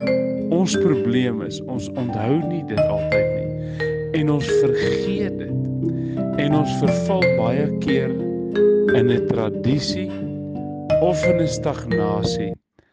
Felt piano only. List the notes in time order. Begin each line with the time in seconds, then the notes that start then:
Already playing: F2 C3 G#3
0.04 C4
0.38 G#3
0.72 G2
1.05 G3
1.40 D#3
1.74 G2
2.09 B3 G5
2.42 D3 D5
2.76 D#2
3.11 A#2
3.44 D#3
4.14 A#3
4.47 D#3
4.81 C2
5.15 G2
5.48 C3
5.82 E3
6.17 G3 E5
6.33 E5
6.50 C3 G5
6.84 F2
7.18 C3
7.53 G#3
7.86 C4
8.19 F4
8.53 G#3
8.86 G2
9.20 D#3
9.54 G3
9.88 G2
10.22 D3
10.55 B3
10.89 D#2
11.23 A#2
11.56 D#3
11.90 F3
12.24 A#3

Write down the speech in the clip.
Ons probleem is ons onthou nie dit altyd nie en ons vergeet dit. En ons verval baie keer in 'n tradisie of in 'n stagnasie